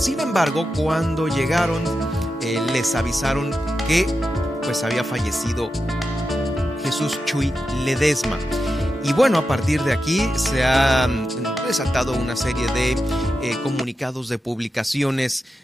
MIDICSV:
0, 0, Header, 1, 7, 480
1, 0, Start_track
1, 0, Tempo, 555556
1, 1838, Time_signature, 4, 2, 24, 8
1, 11940, End_track
2, 0, Start_track
2, 0, Title_t, "Synth keys"
2, 0, Program_c, 0, 88
2, 0, Note_on_c, 0, 61, 86
2, 0, Note_on_c, 0, 64, 74
2, 0, Note_on_c, 0, 69, 76
2, 0, Note_on_c, 0, 73, 97
2, 86, Control_c, 0, 64, 127
2, 1564, Note_off_c, 0, 61, 0
2, 1570, Note_off_c, 0, 64, 0
2, 1575, Note_off_c, 0, 69, 0
2, 1581, Note_off_c, 0, 73, 0
2, 1593, Note_on_c, 0, 61, 96
2, 1596, Note_on_c, 0, 64, 83
2, 1602, Note_on_c, 0, 69, 81
2, 1609, Note_on_c, 0, 73, 103
2, 1802, Note_off_c, 0, 61, 0
2, 1804, Note_off_c, 0, 64, 0
2, 1807, Note_off_c, 0, 69, 0
2, 1811, Note_off_c, 0, 73, 0
2, 1826, Note_on_c, 0, 61, 78
2, 1837, Note_on_c, 0, 64, 82
2, 1849, Note_on_c, 0, 69, 73
2, 1861, Note_on_c, 0, 73, 98
2, 3485, Note_off_c, 0, 61, 0
2, 3491, Note_off_c, 0, 64, 0
2, 3497, Note_off_c, 0, 69, 0
2, 3503, Note_off_c, 0, 73, 0
2, 3510, Note_on_c, 0, 61, 90
2, 3516, Note_on_c, 0, 64, 82
2, 3522, Note_on_c, 0, 69, 85
2, 3527, Note_on_c, 0, 73, 105
2, 3721, Note_off_c, 0, 61, 0
2, 3724, Note_off_c, 0, 64, 0
2, 3727, Note_off_c, 0, 69, 0
2, 3730, Note_off_c, 0, 73, 0
2, 3740, Note_on_c, 0, 62, 85
2, 3753, Note_on_c, 0, 65, 82
2, 3764, Note_on_c, 0, 69, 76
2, 3769, Control_c, 0, 64, 0
2, 3776, Note_on_c, 0, 74, 94
2, 3943, Control_c, 0, 64, 127
2, 5403, Note_off_c, 0, 62, 0
2, 5409, Note_off_c, 0, 65, 0
2, 5414, Note_off_c, 0, 69, 0
2, 5421, Note_off_c, 0, 74, 0
2, 5429, Note_on_c, 0, 62, 88
2, 5437, Note_on_c, 0, 65, 87
2, 5441, Note_on_c, 0, 69, 84
2, 5447, Note_on_c, 0, 74, 108
2, 5641, Note_off_c, 0, 62, 0
2, 5644, Note_off_c, 0, 65, 0
2, 5647, Note_off_c, 0, 69, 0
2, 5650, Note_off_c, 0, 74, 0
2, 5659, Note_on_c, 0, 62, 89
2, 5671, Note_on_c, 0, 65, 75
2, 5683, Note_on_c, 0, 69, 80
2, 5693, Note_on_c, 0, 74, 95
2, 7322, Note_off_c, 0, 62, 0
2, 7328, Note_off_c, 0, 65, 0
2, 7334, Note_off_c, 0, 69, 0
2, 7339, Note_off_c, 0, 74, 0
2, 7352, Note_on_c, 0, 62, 91
2, 7357, Note_on_c, 0, 65, 83
2, 7362, Note_on_c, 0, 69, 79
2, 7368, Note_on_c, 0, 74, 104
2, 7562, Note_off_c, 0, 62, 0
2, 7565, Note_off_c, 0, 65, 0
2, 7567, Note_off_c, 0, 69, 0
2, 7570, Note_off_c, 0, 74, 0
2, 7579, Note_on_c, 0, 61, 83
2, 7590, Note_on_c, 0, 64, 78
2, 7602, Note_on_c, 0, 69, 79
2, 7610, Control_c, 0, 64, 0
2, 7615, Note_on_c, 0, 73, 89
2, 7752, Control_c, 0, 64, 127
2, 9242, Note_off_c, 0, 61, 0
2, 9248, Note_off_c, 0, 64, 0
2, 9254, Note_off_c, 0, 69, 0
2, 9260, Note_off_c, 0, 73, 0
2, 9272, Note_on_c, 0, 61, 93
2, 9279, Note_on_c, 0, 64, 83
2, 9284, Note_on_c, 0, 69, 84
2, 9291, Note_on_c, 0, 73, 101
2, 9482, Note_off_c, 0, 61, 0
2, 9486, Note_off_c, 0, 64, 0
2, 9488, Note_off_c, 0, 69, 0
2, 9491, Note_off_c, 0, 73, 0
2, 9504, Note_on_c, 0, 61, 84
2, 9514, Note_on_c, 0, 64, 80
2, 9525, Note_on_c, 0, 69, 79
2, 9538, Note_on_c, 0, 73, 96
2, 11164, Note_off_c, 0, 61, 0
2, 11170, Note_off_c, 0, 64, 0
2, 11175, Note_off_c, 0, 69, 0
2, 11182, Note_off_c, 0, 73, 0
2, 11191, Note_on_c, 0, 61, 92
2, 11196, Note_on_c, 0, 64, 86
2, 11201, Note_on_c, 0, 69, 87
2, 11208, Note_on_c, 0, 73, 107
2, 11402, Note_off_c, 0, 61, 0
2, 11404, Note_off_c, 0, 64, 0
2, 11407, Note_off_c, 0, 69, 0
2, 11410, Note_off_c, 0, 73, 0
2, 11421, Note_on_c, 0, 62, 89
2, 11431, Note_on_c, 0, 65, 79
2, 11444, Note_on_c, 0, 69, 83
2, 11447, Control_c, 0, 64, 0
2, 11456, Note_on_c, 0, 74, 92
2, 11615, Control_c, 0, 64, 127
2, 11940, Note_off_c, 0, 62, 0
2, 11940, Note_off_c, 0, 65, 0
2, 11940, Note_off_c, 0, 69, 0
2, 11940, Note_off_c, 0, 74, 0
2, 11940, End_track
3, 0, Start_track
3, 0, Title_t, "Ambient pad"
3, 0, Program_c, 1, 92
3, 0, Note_on_c, 1, 57, 78
3, 0, Note_on_c, 1, 69, 60
3, 0, Note_on_c, 1, 76, 80
3, 80, Note_on_c, 1, 64, 78
3, 1315, Note_off_c, 1, 76, 0
3, 3756, Note_off_c, 1, 57, 0
3, 3757, Note_off_c, 1, 64, 0
3, 3758, Note_on_c, 1, 62, 79
3, 4044, Note_on_c, 1, 76, 84
3, 4223, Note_on_c, 1, 77, 80
3, 7597, Note_on_c, 1, 57, 76
3, 7598, Note_off_c, 1, 62, 0
3, 7601, Note_off_c, 1, 77, 0
3, 7754, Note_on_c, 1, 64, 72
3, 8786, Note_off_c, 1, 76, 0
3, 11437, Note_off_c, 1, 57, 0
3, 11438, Note_on_c, 1, 62, 75
3, 11439, Note_off_c, 1, 64, 0
3, 11660, Note_on_c, 1, 76, 79
3, 11776, Note_on_c, 1, 77, 86
3, 11940, Note_off_c, 1, 62, 0
3, 11940, Note_off_c, 1, 69, 0
3, 11940, Note_off_c, 1, 76, 0
3, 11940, Note_off_c, 1, 77, 0
3, 11940, End_track
4, 0, Start_track
4, 0, Title_t, "Kora"
4, 0, Program_c, 2, 46
4, 0, Note_on_c, 2, 57, 76
4, 0, Note_on_c, 2, 62, 85
4, 0, Note_on_c, 2, 65, 90
4, 157, Note_on_c, 2, 64, 91
4, 209, Note_off_c, 2, 65, 0
4, 286, Note_off_c, 2, 57, 0
4, 289, Note_on_c, 2, 57, 69
4, 399, Note_on_c, 2, 61, 77
4, 451, Note_off_c, 2, 62, 0
4, 765, Note_off_c, 2, 64, 0
4, 769, Note_on_c, 2, 64, 93
4, 875, Note_off_c, 2, 64, 0
4, 879, Note_on_c, 2, 64, 75
4, 1116, Note_off_c, 2, 61, 0
4, 1119, Note_on_c, 2, 61, 86
4, 1357, Note_off_c, 2, 57, 0
4, 1360, Note_on_c, 2, 57, 80
4, 1595, Note_off_c, 2, 64, 0
4, 1599, Note_on_c, 2, 64, 91
4, 1725, Note_off_c, 2, 57, 0
4, 1729, Note_on_c, 2, 57, 73
4, 1833, Note_off_c, 2, 61, 0
4, 1837, Note_on_c, 2, 61, 79
4, 2206, Note_off_c, 2, 64, 0
4, 2209, Note_on_c, 2, 64, 92
4, 2314, Note_off_c, 2, 64, 0
4, 2318, Note_on_c, 2, 64, 74
4, 2552, Note_off_c, 2, 61, 0
4, 2555, Note_on_c, 2, 61, 97
4, 2793, Note_off_c, 2, 57, 0
4, 2796, Note_on_c, 2, 57, 77
4, 3032, Note_off_c, 2, 64, 0
4, 3036, Note_on_c, 2, 64, 89
4, 3163, Note_off_c, 2, 57, 0
4, 3167, Note_on_c, 2, 57, 74
4, 3274, Note_off_c, 2, 61, 0
4, 3277, Note_on_c, 2, 61, 81
4, 3642, Note_off_c, 2, 64, 0
4, 3646, Note_on_c, 2, 64, 99
4, 3756, Note_on_c, 2, 65, 78
4, 3808, Note_off_c, 2, 64, 0
4, 3996, Note_on_c, 2, 62, 94
4, 4048, Note_off_c, 2, 61, 0
4, 4233, Note_off_c, 2, 57, 0
4, 4236, Note_on_c, 2, 57, 83
4, 4474, Note_off_c, 2, 65, 0
4, 4477, Note_on_c, 2, 65, 101
4, 4601, Note_off_c, 2, 57, 0
4, 4605, Note_on_c, 2, 57, 70
4, 4712, Note_off_c, 2, 62, 0
4, 4715, Note_on_c, 2, 62, 71
4, 5083, Note_off_c, 2, 65, 0
4, 5086, Note_on_c, 2, 65, 96
4, 5192, Note_off_c, 2, 65, 0
4, 5196, Note_on_c, 2, 65, 79
4, 5431, Note_off_c, 2, 62, 0
4, 5435, Note_on_c, 2, 62, 88
4, 5670, Note_off_c, 2, 57, 0
4, 5674, Note_on_c, 2, 57, 80
4, 5910, Note_off_c, 2, 65, 0
4, 5914, Note_on_c, 2, 65, 94
4, 6042, Note_off_c, 2, 57, 0
4, 6045, Note_on_c, 2, 57, 74
4, 6153, Note_off_c, 2, 62, 0
4, 6156, Note_on_c, 2, 62, 80
4, 6522, Note_off_c, 2, 65, 0
4, 6526, Note_on_c, 2, 65, 93
4, 6631, Note_off_c, 2, 65, 0
4, 6634, Note_on_c, 2, 65, 76
4, 6871, Note_off_c, 2, 62, 0
4, 6875, Note_on_c, 2, 62, 89
4, 7111, Note_off_c, 2, 57, 0
4, 7115, Note_on_c, 2, 57, 74
4, 7351, Note_off_c, 2, 65, 0
4, 7355, Note_on_c, 2, 65, 88
4, 7483, Note_off_c, 2, 57, 0
4, 7486, Note_on_c, 2, 57, 69
4, 7594, Note_off_c, 2, 57, 0
4, 7598, Note_on_c, 2, 57, 76
4, 7838, Note_on_c, 2, 64, 91
4, 7890, Note_off_c, 2, 65, 0
4, 7967, Note_off_c, 2, 57, 0
4, 7971, Note_on_c, 2, 57, 70
4, 8080, Note_on_c, 2, 61, 72
4, 8132, Note_off_c, 2, 62, 0
4, 8446, Note_off_c, 2, 64, 0
4, 8450, Note_on_c, 2, 64, 100
4, 8556, Note_off_c, 2, 64, 0
4, 8560, Note_on_c, 2, 64, 77
4, 8796, Note_off_c, 2, 61, 0
4, 8799, Note_on_c, 2, 61, 93
4, 9036, Note_off_c, 2, 57, 0
4, 9039, Note_on_c, 2, 57, 81
4, 9276, Note_off_c, 2, 64, 0
4, 9279, Note_on_c, 2, 64, 98
4, 9405, Note_off_c, 2, 57, 0
4, 9408, Note_on_c, 2, 57, 69
4, 9515, Note_off_c, 2, 61, 0
4, 9518, Note_on_c, 2, 61, 77
4, 9886, Note_off_c, 2, 64, 0
4, 9889, Note_on_c, 2, 64, 93
4, 9995, Note_off_c, 2, 64, 0
4, 9998, Note_on_c, 2, 64, 76
4, 10234, Note_off_c, 2, 61, 0
4, 10237, Note_on_c, 2, 61, 94
4, 10472, Note_off_c, 2, 57, 0
4, 10476, Note_on_c, 2, 57, 72
4, 10713, Note_off_c, 2, 64, 0
4, 10716, Note_on_c, 2, 64, 91
4, 10841, Note_off_c, 2, 57, 0
4, 10844, Note_on_c, 2, 57, 77
4, 10950, Note_off_c, 2, 61, 0
4, 10953, Note_on_c, 2, 61, 79
4, 11323, Note_off_c, 2, 64, 0
4, 11326, Note_on_c, 2, 64, 98
4, 11437, Note_on_c, 2, 65, 78
4, 11488, Note_off_c, 2, 64, 0
4, 11676, Note_on_c, 2, 62, 100
4, 11728, Note_off_c, 2, 61, 0
4, 11913, Note_off_c, 2, 57, 0
4, 11940, Note_off_c, 2, 62, 0
4, 11940, Note_off_c, 2, 65, 0
4, 11940, End_track
5, 0, Start_track
5, 0, Title_t, "Analog synth bass"
5, 0, Program_c, 3, 38
5, 1121, Note_on_c, 3, 33, 80
5, 1561, Note_off_c, 3, 33, 0
5, 1602, Note_on_c, 3, 37, 75
5, 1792, Note_off_c, 3, 37, 0
5, 1839, Note_on_c, 3, 33, 97
5, 1940, Note_off_c, 3, 33, 0
5, 2559, Note_on_c, 3, 28, 92
5, 2750, Note_off_c, 3, 28, 0
5, 2798, Note_on_c, 3, 31, 78
5, 2900, Note_off_c, 3, 31, 0
5, 3037, Note_on_c, 3, 33, 88
5, 3719, Note_off_c, 3, 33, 0
5, 3756, Note_on_c, 3, 33, 91
5, 3859, Note_off_c, 3, 33, 0
5, 4957, Note_on_c, 3, 33, 84
5, 5399, Note_off_c, 3, 33, 0
5, 5438, Note_on_c, 3, 37, 76
5, 5630, Note_off_c, 3, 37, 0
5, 5677, Note_on_c, 3, 33, 97
5, 5779, Note_off_c, 3, 33, 0
5, 6396, Note_on_c, 3, 28, 88
5, 6588, Note_off_c, 3, 28, 0
5, 6636, Note_on_c, 3, 31, 83
5, 6738, Note_off_c, 3, 31, 0
5, 7117, Note_on_c, 3, 28, 83
5, 7357, Note_on_c, 3, 31, 85
5, 7370, Note_off_c, 3, 28, 0
5, 7489, Note_on_c, 3, 33, 76
5, 7502, Note_off_c, 3, 31, 0
5, 7574, Note_off_c, 3, 33, 0
5, 7597, Note_on_c, 3, 33, 96
5, 7699, Note_off_c, 3, 33, 0
5, 8798, Note_on_c, 3, 33, 82
5, 9239, Note_off_c, 3, 33, 0
5, 9278, Note_on_c, 3, 37, 77
5, 9469, Note_off_c, 3, 37, 0
5, 9517, Note_on_c, 3, 33, 98
5, 9619, Note_off_c, 3, 33, 0
5, 10238, Note_on_c, 3, 28, 84
5, 10429, Note_off_c, 3, 28, 0
5, 10478, Note_on_c, 3, 31, 82
5, 10579, Note_off_c, 3, 31, 0
5, 10718, Note_on_c, 3, 33, 89
5, 11399, Note_off_c, 3, 33, 0
5, 11436, Note_on_c, 3, 33, 101
5, 11538, Note_off_c, 3, 33, 0
5, 11940, End_track
6, 0, Start_track
6, 0, Title_t, "Udu"
6, 8211, Note_on_c, 9, 64, 80
6, 8298, Note_off_c, 9, 64, 0
6, 8324, Note_on_c, 9, 64, 77
6, 8410, Note_off_c, 9, 64, 0
6, 10239, Note_on_c, 9, 64, 84
6, 10326, Note_off_c, 9, 64, 0
6, 11330, Note_on_c, 9, 64, 69
6, 11417, Note_off_c, 9, 64, 0
6, 11940, End_track
7, 0, Start_track
7, 0, Title_t, "Drums"
7, 165, Note_on_c, 9, 82, 77
7, 252, Note_off_c, 9, 82, 0
7, 295, Note_on_c, 9, 82, 31
7, 382, Note_off_c, 9, 82, 0
7, 400, Note_on_c, 9, 26, 87
7, 405, Note_on_c, 9, 82, 40
7, 487, Note_off_c, 9, 26, 0
7, 492, Note_off_c, 9, 82, 0
7, 639, Note_on_c, 9, 36, 99
7, 645, Note_on_c, 9, 82, 75
7, 725, Note_off_c, 9, 36, 0
7, 732, Note_off_c, 9, 82, 0
7, 776, Note_on_c, 9, 82, 31
7, 862, Note_off_c, 9, 82, 0
7, 879, Note_on_c, 9, 36, 93
7, 886, Note_on_c, 9, 82, 42
7, 965, Note_off_c, 9, 36, 0
7, 973, Note_off_c, 9, 82, 0
7, 1126, Note_on_c, 9, 82, 73
7, 1213, Note_off_c, 9, 82, 0
7, 1256, Note_on_c, 9, 82, 28
7, 1342, Note_off_c, 9, 82, 0
7, 1361, Note_on_c, 9, 26, 100
7, 1366, Note_on_c, 9, 82, 44
7, 1447, Note_off_c, 9, 26, 0
7, 1452, Note_off_c, 9, 82, 0
7, 1495, Note_on_c, 9, 82, 29
7, 1582, Note_off_c, 9, 82, 0
7, 1605, Note_on_c, 9, 82, 67
7, 1691, Note_off_c, 9, 82, 0
7, 1736, Note_on_c, 9, 82, 31
7, 1822, Note_off_c, 9, 82, 0
7, 1838, Note_on_c, 9, 36, 107
7, 1844, Note_on_c, 9, 82, 42
7, 1925, Note_off_c, 9, 36, 0
7, 1930, Note_off_c, 9, 82, 0
7, 2083, Note_on_c, 9, 82, 80
7, 2170, Note_off_c, 9, 82, 0
7, 2212, Note_on_c, 9, 82, 30
7, 2299, Note_off_c, 9, 82, 0
7, 2319, Note_on_c, 9, 26, 92
7, 2324, Note_on_c, 9, 82, 41
7, 2405, Note_off_c, 9, 26, 0
7, 2410, Note_off_c, 9, 82, 0
7, 2449, Note_on_c, 9, 26, 28
7, 2535, Note_off_c, 9, 26, 0
7, 2558, Note_on_c, 9, 36, 101
7, 2563, Note_on_c, 9, 82, 72
7, 2645, Note_off_c, 9, 36, 0
7, 2650, Note_off_c, 9, 82, 0
7, 2695, Note_on_c, 9, 82, 33
7, 2781, Note_off_c, 9, 82, 0
7, 2805, Note_on_c, 9, 82, 44
7, 2891, Note_off_c, 9, 82, 0
7, 3038, Note_on_c, 9, 36, 59
7, 3043, Note_on_c, 9, 82, 80
7, 3124, Note_off_c, 9, 36, 0
7, 3130, Note_off_c, 9, 82, 0
7, 3174, Note_on_c, 9, 82, 32
7, 3260, Note_off_c, 9, 82, 0
7, 3277, Note_on_c, 9, 26, 103
7, 3282, Note_on_c, 9, 82, 47
7, 3363, Note_off_c, 9, 26, 0
7, 3368, Note_off_c, 9, 82, 0
7, 3414, Note_on_c, 9, 82, 31
7, 3500, Note_off_c, 9, 82, 0
7, 3523, Note_on_c, 9, 82, 69
7, 3609, Note_off_c, 9, 82, 0
7, 3653, Note_on_c, 9, 82, 33
7, 3739, Note_off_c, 9, 82, 0
7, 3757, Note_on_c, 9, 36, 109
7, 3762, Note_on_c, 9, 82, 40
7, 3844, Note_off_c, 9, 36, 0
7, 3849, Note_off_c, 9, 82, 0
7, 4004, Note_on_c, 9, 82, 77
7, 4090, Note_off_c, 9, 82, 0
7, 4134, Note_on_c, 9, 82, 31
7, 4220, Note_off_c, 9, 82, 0
7, 4239, Note_on_c, 9, 26, 87
7, 4244, Note_on_c, 9, 82, 41
7, 4325, Note_off_c, 9, 26, 0
7, 4330, Note_off_c, 9, 82, 0
7, 4477, Note_on_c, 9, 36, 104
7, 4482, Note_on_c, 9, 82, 76
7, 4564, Note_off_c, 9, 36, 0
7, 4568, Note_off_c, 9, 82, 0
7, 4613, Note_on_c, 9, 82, 34
7, 4699, Note_off_c, 9, 82, 0
7, 4717, Note_on_c, 9, 36, 100
7, 4722, Note_on_c, 9, 82, 42
7, 4803, Note_off_c, 9, 36, 0
7, 4808, Note_off_c, 9, 82, 0
7, 4964, Note_on_c, 9, 82, 76
7, 5050, Note_off_c, 9, 82, 0
7, 5094, Note_on_c, 9, 82, 30
7, 5180, Note_off_c, 9, 82, 0
7, 5199, Note_on_c, 9, 26, 99
7, 5204, Note_on_c, 9, 82, 44
7, 5285, Note_off_c, 9, 26, 0
7, 5290, Note_off_c, 9, 82, 0
7, 5335, Note_on_c, 9, 82, 30
7, 5421, Note_off_c, 9, 82, 0
7, 5444, Note_on_c, 9, 82, 78
7, 5530, Note_off_c, 9, 82, 0
7, 5575, Note_on_c, 9, 82, 31
7, 5662, Note_off_c, 9, 82, 0
7, 5677, Note_on_c, 9, 36, 114
7, 5684, Note_on_c, 9, 82, 39
7, 5763, Note_off_c, 9, 36, 0
7, 5770, Note_off_c, 9, 82, 0
7, 5924, Note_on_c, 9, 82, 75
7, 6010, Note_off_c, 9, 82, 0
7, 6054, Note_on_c, 9, 82, 32
7, 6141, Note_off_c, 9, 82, 0
7, 6159, Note_on_c, 9, 26, 92
7, 6164, Note_on_c, 9, 82, 43
7, 6245, Note_off_c, 9, 26, 0
7, 6250, Note_off_c, 9, 82, 0
7, 6289, Note_on_c, 9, 26, 29
7, 6375, Note_off_c, 9, 26, 0
7, 6397, Note_on_c, 9, 36, 100
7, 6403, Note_on_c, 9, 82, 74
7, 6483, Note_off_c, 9, 36, 0
7, 6489, Note_off_c, 9, 82, 0
7, 6534, Note_on_c, 9, 82, 32
7, 6620, Note_off_c, 9, 82, 0
7, 6643, Note_on_c, 9, 82, 41
7, 6730, Note_off_c, 9, 82, 0
7, 6877, Note_on_c, 9, 36, 58
7, 6881, Note_on_c, 9, 82, 79
7, 6963, Note_off_c, 9, 36, 0
7, 6968, Note_off_c, 9, 82, 0
7, 7013, Note_on_c, 9, 82, 30
7, 7099, Note_off_c, 9, 82, 0
7, 7118, Note_on_c, 9, 26, 99
7, 7123, Note_on_c, 9, 82, 46
7, 7205, Note_off_c, 9, 26, 0
7, 7210, Note_off_c, 9, 82, 0
7, 7254, Note_on_c, 9, 82, 29
7, 7340, Note_off_c, 9, 82, 0
7, 7363, Note_on_c, 9, 82, 73
7, 7449, Note_off_c, 9, 82, 0
7, 7492, Note_on_c, 9, 82, 33
7, 7578, Note_off_c, 9, 82, 0
7, 7597, Note_on_c, 9, 36, 110
7, 7602, Note_on_c, 9, 82, 39
7, 7683, Note_off_c, 9, 36, 0
7, 7689, Note_off_c, 9, 82, 0
7, 7843, Note_on_c, 9, 82, 75
7, 7929, Note_off_c, 9, 82, 0
7, 7973, Note_on_c, 9, 82, 31
7, 8059, Note_off_c, 9, 82, 0
7, 8077, Note_on_c, 9, 26, 87
7, 8082, Note_on_c, 9, 82, 40
7, 8164, Note_off_c, 9, 26, 0
7, 8169, Note_off_c, 9, 82, 0
7, 8317, Note_on_c, 9, 36, 97
7, 8321, Note_on_c, 9, 82, 71
7, 8403, Note_off_c, 9, 36, 0
7, 8408, Note_off_c, 9, 82, 0
7, 8452, Note_on_c, 9, 82, 33
7, 8538, Note_off_c, 9, 82, 0
7, 8557, Note_on_c, 9, 36, 98
7, 8561, Note_on_c, 9, 82, 40
7, 8643, Note_off_c, 9, 36, 0
7, 8647, Note_off_c, 9, 82, 0
7, 8800, Note_on_c, 9, 82, 72
7, 8887, Note_off_c, 9, 82, 0
7, 8931, Note_on_c, 9, 82, 28
7, 9017, Note_off_c, 9, 82, 0
7, 9034, Note_on_c, 9, 26, 100
7, 9040, Note_on_c, 9, 82, 46
7, 9121, Note_off_c, 9, 26, 0
7, 9126, Note_off_c, 9, 82, 0
7, 9171, Note_on_c, 9, 82, 29
7, 9257, Note_off_c, 9, 82, 0
7, 9280, Note_on_c, 9, 82, 71
7, 9367, Note_off_c, 9, 82, 0
7, 9412, Note_on_c, 9, 82, 31
7, 9498, Note_off_c, 9, 82, 0
7, 9517, Note_on_c, 9, 36, 100
7, 9522, Note_on_c, 9, 82, 37
7, 9604, Note_off_c, 9, 36, 0
7, 9608, Note_off_c, 9, 82, 0
7, 9761, Note_on_c, 9, 82, 76
7, 9848, Note_off_c, 9, 82, 0
7, 9893, Note_on_c, 9, 82, 29
7, 9979, Note_off_c, 9, 82, 0
7, 9997, Note_on_c, 9, 26, 91
7, 10002, Note_on_c, 9, 82, 39
7, 10084, Note_off_c, 9, 26, 0
7, 10089, Note_off_c, 9, 82, 0
7, 10128, Note_on_c, 9, 26, 26
7, 10215, Note_off_c, 9, 26, 0
7, 10238, Note_on_c, 9, 36, 92
7, 10242, Note_on_c, 9, 82, 69
7, 10324, Note_off_c, 9, 36, 0
7, 10329, Note_off_c, 9, 82, 0
7, 10374, Note_on_c, 9, 82, 29
7, 10460, Note_off_c, 9, 82, 0
7, 10483, Note_on_c, 9, 82, 41
7, 10569, Note_off_c, 9, 82, 0
7, 10717, Note_on_c, 9, 36, 56
7, 10721, Note_on_c, 9, 82, 78
7, 10804, Note_off_c, 9, 36, 0
7, 10808, Note_off_c, 9, 82, 0
7, 10852, Note_on_c, 9, 82, 28
7, 10939, Note_off_c, 9, 82, 0
7, 10957, Note_on_c, 9, 26, 96
7, 10962, Note_on_c, 9, 82, 43
7, 11044, Note_off_c, 9, 26, 0
7, 11049, Note_off_c, 9, 82, 0
7, 11093, Note_on_c, 9, 82, 28
7, 11180, Note_off_c, 9, 82, 0
7, 11203, Note_on_c, 9, 82, 71
7, 11289, Note_off_c, 9, 82, 0
7, 11332, Note_on_c, 9, 82, 29
7, 11418, Note_off_c, 9, 82, 0
7, 11436, Note_on_c, 9, 36, 105
7, 11442, Note_on_c, 9, 82, 40
7, 11523, Note_off_c, 9, 36, 0
7, 11529, Note_off_c, 9, 82, 0
7, 11680, Note_on_c, 9, 82, 78
7, 11766, Note_off_c, 9, 82, 0
7, 11812, Note_on_c, 9, 82, 30
7, 11899, Note_off_c, 9, 82, 0
7, 11940, End_track
0, 0, End_of_file